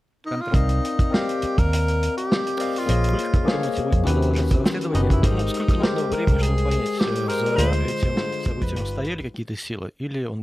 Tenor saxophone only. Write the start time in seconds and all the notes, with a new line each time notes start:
0.26 D#4
0.41 F4
0.55 D#4
1.14 G4
1.58 A#4
2.17 G4
2.79 F4
4.94 D#4
5.12 E4
5.26 D#4
5.83 G4
6.13 A#4
6.42 G#4
6.99 G4
7.28 A#4
7.56 C5
8.62 B4